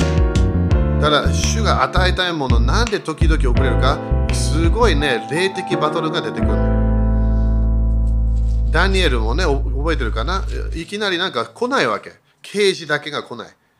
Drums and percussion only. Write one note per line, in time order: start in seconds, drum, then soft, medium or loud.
0.00 snare loud
0.00 closed hi-hat medium
0.18 kick loud
0.35 kick medium
0.35 closed hi-hat medium
0.71 kick loud
1.44 finger snap loud
2.50 kick loud
2.87 finger snap loud
3.21 kick medium
3.57 kick loud
4.29 finger snap loud
4.64 kick medium
6.43 kick medium
6.43 crash medium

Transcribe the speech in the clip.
だから、主が与えたいもの、なんで時々遅れるか、すごいね、霊的バトルが出てくるの。ダニエルもね、覚えてるかな？いきなりなんか来ないわけ。刑事だけが来ない。